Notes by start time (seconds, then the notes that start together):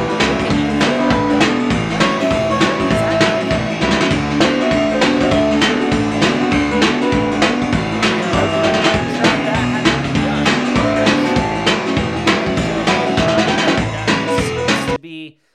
Already playing: E2
0.08 A2 E3 G4 B4, ride
0.20 C#2 A2 E3 F#3 G3 C#4 E4 A4, snare, ride
0.39 A2 F#3, kick, ride
0.50 D2 D3 A3, kick, ride
0.70 D3 A3, ride
0.80 D3 A3 B3 C4 E4 F#4 C5, snare, ride
0.99 D3 B3 E4 C5, muted upright bass stroke, ride
1.10 A1 C3 D3 A3 D4 B4, kick, ride
1.29 D3 A3 D4 B4, ride
1.40 B2 D3 B3 A4, snare, ride
1.60 D3 B3, muted upright bass stroke, ride
1.70 A1 A2 E3, kick, ride
1.90 A2 E3, snare, ride
2.00 A2 E3 F#3 G3 C#4 E4 C#5, snare, ride
2.20 A2 F#3 C#4 E4 E5, muted upright bass stroke, snare, ride
2.30 E1 E2 A2 E3, kick, ride
2.50 A2 E3 C#5, ride
2.60 A2 E3 F#3 G3 C#4 E4, snare, ride
2.80 A2 F#3 C#4 E4, kick, ride
2.90 A1 A2 E3 E5, kick, ride
3.10 A2 E3 E5, snare, ride
3.20 A2 E3 F#3 G3 C#4 E4, snare, ride
3.40 A2 F#3 C#4 E4, muted upright bass stroke, ride
3.51 B1 E2 A2 E3, kick, snare, ride
3.70 A2 E3, muted upright bass stroke, ride
3.81 C#2 A2 E3 F#3 G3 C#4 E4, snare
3.91 snare
4.00 A2 F#3 C#4 E4, snare
4.11 D2 D3 A3, kick, ride
4.30 D3 A3, snare, ride
4.41 D3 A3 B3 C4 F#4 C5, snare, ride
4.60 D3 B3 C4 F#4 E5, muted upright bass stroke, snare, ride
4.71 A1 A2 D3 A3, kick, snare, ride
4.90 D3 A3 C5, ride
5.01 D3 A3 B3 C4 F#4, snare, ride
5.20 D3 B3 C4 F#4, kick, snare, ride
5.31 D2 D3 A3 E5, kick, ride
5.51 D3 A3 A4, snare, ride
5.61 D3 A3 B3 C4 F#4, snare, ride
5.80 D3 B3 C4 F#4, muted upright bass stroke, ride
5.91 A1 A2 D3 A3, kick, snare, ride
6.11 D3 A3, ride
6.21 D3 A3 B3 C4 F#4, snare, ride
6.40 D3 B3 C4 F#4, muted upright bass stroke, ride
6.51 D2 D3 A3, kick, ride
6.71 D3 A3 B4, ride
6.81 D3 A3 B3 C4 F#4 A4, snare, ride
7.01 D3 B3 C4 F#4 B4, muted upright bass stroke, snare, ride
7.12 A1 C3 D3 A3, kick, ride
7.31 D3 A3 F#4, ride
7.42 G2 D3 B3, snare, ride
7.61 D3 B3, kick, ride
7.72 A1 A2 E3, kick, ride
7.92 A2 E3, ride
8.03 A2 E3 F#3 G3 C#4 E4, snare, ride
8.22 A2 F#3, ride
8.32 G1 G2 A2 E3 G4 E5, kick, snare, ride
8.52 A2 E3 G4 E5, muted upright bass stroke, ride
8.63 F#1 F#2 A2 F#3 E5 G5, snare
8.73 snare
8.82 A2 F#3 E5 G5, muted upright bass stroke, snare
8.94 E1 E2 B2 G#5, kick, ride
9.13 E2 B2, snare, ride
9.24 A1 E2 C#3 D3 G#3 B3 E4, snare, ride
9.44 E2 C#3 B3 E4, ride
9.55 B1 E2 B2, kick, ride
9.74 E2 B2, ride
9.85 C#2 E2 C#3, snare, ride
10.04 E2 C#3, kick, snare, ride
10.15 D2 D3 A3, kick, ride
10.34 D3 A3, ride
10.45 D3 A3 B3 C4 F#4, snare, ride
10.65 D3 B3 C4 F#4, muted upright bass stroke, snare, ride
10.75 A1 A2 D3 A3 C5 E5, kick, snare, ride
10.95 D3 A3 C5 E5, ride
11.05 D3 A3 B3 C4 F#4 C5 A5, snare, ride
11.24 D3 B3 C4 F#4 C5 A5, snare, ride
11.36 A1 A2 E3 A5, kick, ride
11.55 A2 E3, ride
11.66 A2 E3 F#3 G3 C#4 E4, snare, ride
11.85 A2 F#3 C#4 E4, muted upright bass stroke, snare, ride
11.96 E1 E2 A2 E3, kick, snare, ride
12.16 A2 E3, ride
12.26 A2 E3 F#3 G3 C#4 E4, snare, ride
12.46 A2 F#3 C#4 E4, kick, ride
12.57 A1 A2 E3, kick, ride
12.76 A2 E3, ride
12.86 A2 E3 F#3 G3 C#4 E4 F#5, snare, ride
13.06 A2 F#3 C#4 E4, muted upright bass stroke, ride
13.17 E1 E2 A2 E3 E5, kick, snare
13.28 snare
13.37 A2 E3 F#5, snare
13.47 A2 E3 F#3 G3 C#4 E4 G5, snare
13.58 snare
13.66 A2 F#3 C#4 E4, muted upright bass stroke, snare
13.77 A1 A2, kick, ride
13.97 ride
14.07 E3 G3 C#4 E4, snare, ride
14.26 C#4 E4 B4, muted upright bass stroke, snare, ride
14.38 E1 B2 A4, kick, ride
14.56 B4, ride
14.68 C#3 C#5, snare, ride
14.87 B4, kick, snare, ride